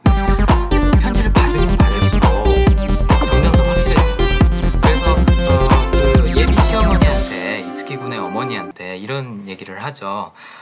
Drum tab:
CC |----------------|----------------|----------------|----------------|
HH |xxoxxxoxxxoxxxox|xxoxxxoxxxoxxxox|xxoxxxoxxxoxxxox|xxoxxxoxxxoxxxox|
CP |----x-------x---|----x-------x---|----x-------x---|----x-------x---|
BD |o---o---o---o---|o---o---o---o---|o---o---o---o---|o---o---o---o---|

CC |x---------------|
HH |----------------|
CP |----------------|
BD |o---------------|